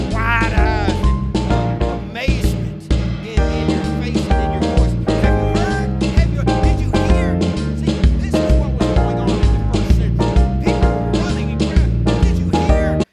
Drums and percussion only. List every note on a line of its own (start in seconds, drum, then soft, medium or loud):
0.10 closed hi-hat medium
0.41 snare medium
0.41 closed hi-hat medium
0.57 kick loud
0.57 closed hi-hat medium
0.88 snare loud
0.88 closed hi-hat medium
1.04 kick medium
1.04 closed hi-hat medium
1.35 snare loud
1.35 closed hi-hat medium
1.50 kick medium
1.50 snare medium
1.50 crash medium
1.81 kick loud
1.81 snare medium
2.28 kick medium
2.28 snare medium
2.44 kick loud
2.44 snare loud
2.90 kick loud
2.90 snare loud
2.90 crash medium
3.37 kick loud
3.37 crash loud
3.68 snare loud
3.68 closed hi-hat medium
3.84 closed hi-hat loud
4.14 snare medium
4.14 closed hi-hat medium
4.31 kick loud
4.31 closed hi-hat medium
4.61 snare loud
4.61 closed hi-hat medium
4.77 kick medium
4.77 closed hi-hat loud
5.08 snare loud
5.08 closed hi-hat medium
5.24 kick loud
5.24 closed hi-hat medium
5.55 snare loud
5.55 closed hi-hat medium
5.70 closed hi-hat medium
6.01 snare medium
6.01 closed hi-hat medium
6.17 kick loud
6.17 closed hi-hat medium
6.47 snare loud
6.47 closed hi-hat medium
6.63 kick medium
6.63 closed hi-hat loud
6.94 snare loud
6.94 closed hi-hat medium
7.10 kick loud
7.10 closed hi-hat medium
7.41 snare loud
7.41 closed hi-hat medium
7.57 closed hi-hat loud
7.87 snare loud
7.87 closed hi-hat medium
8.03 kick loud
8.03 closed hi-hat medium
8.34 snare loud
8.34 closed hi-hat medium
8.49 kick medium
8.49 closed hi-hat loud
8.80 snare loud
8.80 closed hi-hat medium
8.96 kick loud
8.96 closed hi-hat medium
9.27 snare loud
9.27 closed hi-hat medium
9.43 kick loud
9.43 closed hi-hat medium
9.73 snare loud
9.73 closed hi-hat medium
9.90 kick loud
9.90 closed hi-hat loud
10.20 snare loud
10.20 closed hi-hat medium
10.36 kick medium
10.36 closed hi-hat loud
10.67 snare loud
10.67 closed hi-hat medium
10.82 kick loud
10.82 closed hi-hat medium
11.13 snare loud
11.13 closed hi-hat medium
11.29 closed hi-hat loud
11.59 snare medium
11.59 closed hi-hat medium
11.76 kick loud
11.76 closed hi-hat medium
12.07 snare loud
12.07 closed hi-hat medium
12.23 kick loud
12.23 closed hi-hat loud
12.53 snare loud
12.53 closed hi-hat medium
12.69 kick loud
12.69 closed hi-hat medium
13.00 snare loud
13.00 closed hi-hat medium